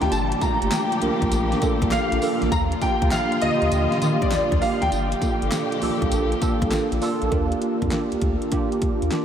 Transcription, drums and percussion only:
0.02 snare, closed hi-hat
0.12 closed hi-hat, tambourine
0.32 closed hi-hat
0.41 kick, closed hi-hat, tambourine
0.62 closed hi-hat
0.72 snare, clap, closed hi-hat, tambourine
0.92 closed hi-hat
1.02 closed hi-hat
1.22 kick, closed hi-hat
1.32 closed hi-hat, tambourine
1.52 snare, closed hi-hat
1.62 kick, closed hi-hat, tambourine
1.82 kick, closed hi-hat
1.91 snare, clap, closed hi-hat, tambourine
2.12 closed hi-hat
2.22 open hi-hat, tambourine
2.42 snare, closed hi-hat
2.52 kick, closed hi-hat, tambourine
2.72 closed hi-hat
2.81 kick, closed hi-hat, tambourine
3.02 kick, closed hi-hat
3.11 snare, clap, closed hi-hat, tambourine
3.32 closed hi-hat
3.42 closed hi-hat
3.62 closed hi-hat
3.72 closed hi-hat, tambourine
3.92 snare, closed hi-hat
4.02 closed hi-hat, tambourine
4.22 kick, closed hi-hat
4.31 snare, clap, closed hi-hat, tambourine
4.52 kick, closed hi-hat
4.62 open hi-hat, tambourine
4.82 snare, closed hi-hat
4.92 closed hi-hat, tambourine
5.12 closed hi-hat
5.22 kick, closed hi-hat, tambourine
5.42 closed hi-hat
5.52 snare, clap, closed hi-hat, tambourine
5.72 closed hi-hat
5.82 open hi-hat
6.02 kick, closed hi-hat
6.12 closed hi-hat, tambourine
6.32 closed hi-hat
6.42 kick, closed hi-hat, tambourine
6.62 kick, closed hi-hat
6.71 snare, clap, closed hi-hat, tambourine
6.92 closed hi-hat
7.02 open hi-hat, tambourine
7.22 closed hi-hat
7.32 kick, closed hi-hat
7.52 closed hi-hat
7.62 closed hi-hat
7.82 kick, closed hi-hat
7.91 snare, clap, closed hi-hat
8.12 closed hi-hat
8.22 kick, closed hi-hat
8.42 closed hi-hat
8.52 kick, closed hi-hat
8.72 closed hi-hat
8.82 kick, closed hi-hat
9.02 closed hi-hat
9.11 snare, clap, closed hi-hat

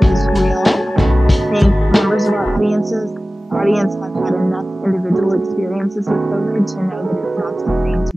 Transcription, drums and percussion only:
0.02 kick, closed hi-hat
0.36 closed hi-hat, shaker
0.65 cross-stick, snare, closed hi-hat
0.98 kick, snare, shaker
1.29 kick, closed hi-hat
1.60 kick, shaker
1.94 cross-stick, snare, closed hi-hat
2.25 shaker

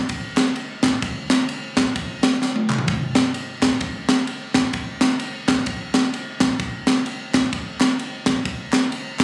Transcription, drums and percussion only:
0.09 kick, ride
0.37 snare, clap, ride
0.56 ride
0.83 kick, snare, clap, ride
1.02 kick, ride
1.30 snare, clap, ride
1.49 ride
1.77 kick, snare, clap, ride
1.96 kick, ride
2.23 snare, clap, ride
2.42 snare
2.56 high tom
2.69 clap, mid tom
2.78 floor tom
2.88 kick, ride
3.15 snare, clap, ride
3.34 ride
3.62 kick, snare, clap, ride
3.81 kick, ride
4.09 snare, clap, ride
4.27 ride
4.54 kick, snare, clap, ride
4.73 kick, ride
5.01 snare, clap, ride
5.20 ride
5.48 kick, snare, clap, ride
5.66 kick, ride
5.94 snare, clap, ride
6.14 ride
6.40 kick, snare, clap, ride
6.60 kick, ride
6.87 snare, clap, ride
7.06 ride
7.34 kick, snare, clap, ride
7.53 kick, ride
7.81 snare, clap, ride
7.99 ride
8.26 kick, snare, clap, ride
8.45 kick, ride
8.73 snare, clap, ride
8.92 ride
9.20 kick, snare, clap, ride

